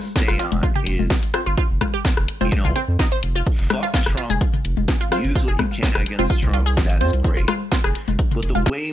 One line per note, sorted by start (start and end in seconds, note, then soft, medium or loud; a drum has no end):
0.16 kick loud
0.16 snare loud
0.16 closed hi-hat medium
0.28 0.38 F1 loud
0.28 0.36 F4 medium
0.28 cross-stick medium
0.28 closed hi-hat soft
0.39 0.45 F4 loud
0.39 closed hi-hat loud
0.52 0.61 F1 medium
0.52 closed hi-hat soft
0.52 high tom medium
0.63 0.67 F4 medium
0.63 kick loud
0.63 closed hi-hat medium
0.75 0.81 G4 loud
0.75 closed hi-hat soft
0.75 mid tom medium
0.87 0.97 F1 loud
0.87 closed hi-hat loud
0.99 1.08 F1 loud
0.99 high tom medium
1.10 kick loud
1.10 snare loud
1.10 closed hi-hat medium
1.23 closed hi-hat soft
1.23 claves medium
1.34 1.41 C4 medium
1.34 1.41 F4 medium
1.34 1.41 C5 medium
1.34 cross-stick medium
1.34 closed hi-hat loud
1.46 1.56 G1 medium
1.46 1.54 F4 medium
1.46 closed hi-hat soft
1.58 1.63 F4 loud
1.58 kick loud
1.58 closed hi-hat medium
1.70 1.79 F1 loud
1.81 1.85 F4 medium
1.81 kick medium
1.81 cross-stick medium
1.81 closed hi-hat loud
1.81 high tom medium
1.94 1.99 G4 loud
2.05 kick loud
2.05 snare medium
2.05 closed hi-hat medium
2.17 2.27 F1 loud
2.17 cross-stick medium
2.17 closed hi-hat soft
2.28 closed hi-hat loud
2.41 2.50 F1 medium
2.41 2.47 C4 medium
2.41 2.47 F4 medium
2.41 2.47 C5 loud
2.41 closed hi-hat soft
2.41 high tom medium
2.52 kick loud
2.52 closed hi-hat medium
2.52 claves medium
2.65 2.74 C2 medium
2.65 2.72 F4 medium
2.65 closed hi-hat soft
2.65 mid tom medium
2.76 2.84 C4 loud
2.76 closed hi-hat loud
2.88 2.97 F2 loud
2.99 3.08 D#4 medium
2.99 kick loud
2.99 snare medium
2.99 closed hi-hat medium
3.12 3.19 C5 loud
3.12 closed hi-hat soft
3.23 3.43 F1 medium
3.23 closed hi-hat medium
3.35 3.41 F4 medium
3.35 closed hi-hat soft
3.47 kick loud
3.47 closed hi-hat medium
3.59 3.68 F1 loud
3.59 claves medium
3.70 cross-stick medium
3.70 closed hi-hat loud
3.70 high tom medium
3.83 3.90 F4 medium
3.94 4.00 F4 loud
3.94 kick loud
3.94 snare medium
3.94 closed hi-hat medium
4.06 4.16 F1 loud
4.06 cross-stick medium
4.06 closed hi-hat soft
4.17 4.21 F4 medium
4.17 closed hi-hat loud
4.30 4.39 F1 medium
4.30 4.38 G#4 medium
4.30 closed hi-hat soft
4.30 high tom medium
4.41 kick loud
4.41 closed hi-hat medium
4.53 closed hi-hat soft
4.53 mid tom medium
4.65 4.75 F1 loud
4.65 closed hi-hat loud
4.77 4.86 F1 loud
4.77 high tom medium
4.88 kick loud
4.88 snare medium
4.88 closed hi-hat medium
4.88 claves medium
5.01 5.08 F4 medium
5.01 closed hi-hat soft
5.12 5.19 C4 medium
5.12 5.18 F4 loud
5.12 5.19 F4 medium
5.12 5.19 C5 medium
5.12 cross-stick medium
5.12 closed hi-hat medium
5.24 5.34 G1 medium
5.24 closed hi-hat soft
5.35 5.39 F4 medium
5.35 kick loud
5.35 closed hi-hat medium
5.48 5.57 F1 loud
5.48 5.56 G#4 medium
5.59 kick medium
5.59 cross-stick medium
5.59 closed hi-hat medium
5.59 high tom medium
5.83 kick loud
5.83 snare medium
5.83 closed hi-hat medium
5.95 6.04 F1 loud
5.95 cross-stick medium
5.95 closed hi-hat soft
6.06 closed hi-hat medium
6.19 6.28 F1 medium
6.19 6.25 C4 loud
6.19 6.25 F4 medium
6.19 6.27 F4 medium
6.19 6.25 C5 loud
6.19 closed hi-hat soft
6.19 high tom medium
6.19 claves medium
6.30 6.36 F4 loud
6.30 kick loud
6.30 closed hi-hat medium
6.42 6.79 C2 medium
6.42 closed hi-hat soft
6.42 mid tom medium
6.54 6.57 F4 medium
6.54 closed hi-hat medium
6.66 6.74 G#4 medium
6.77 7.02 G#1 loud
6.77 kick loud
6.77 snare medium
6.77 closed hi-hat medium
6.90 closed hi-hat soft
7.01 7.11 F2 loud
7.01 7.12 C4 medium
7.01 7.12 F4 medium
7.01 7.12 C5 loud
7.01 closed hi-hat medium
7.13 7.23 C2 medium
7.13 closed hi-hat soft
7.24 kick loud
7.24 closed hi-hat medium
7.37 7.46 F1 loud
7.37 7.45 F4 medium
7.48 7.54 F4 loud
7.48 cross-stick medium
7.48 closed hi-hat medium
7.48 high tom medium
7.48 claves medium
7.72 7.75 F4 medium
7.72 kick loud
7.72 snare medium
7.72 closed hi-hat medium
7.84 7.93 F1 loud
7.84 7.92 G#4 medium
7.84 cross-stick medium
7.84 closed hi-hat soft
7.95 closed hi-hat medium
8.08 8.17 F1 medium
8.08 closed hi-hat soft
8.08 high tom medium
8.19 kick loud
8.19 closed hi-hat medium
8.31 closed hi-hat soft
8.31 mid tom medium
8.42 8.53 F1 loud
8.42 closed hi-hat medium
8.55 8.64 F1 medium
8.55 8.63 F4 medium
8.55 high tom medium
8.66 8.70 F4 loud
8.66 kick loud
8.66 snare loud
8.66 closed hi-hat medium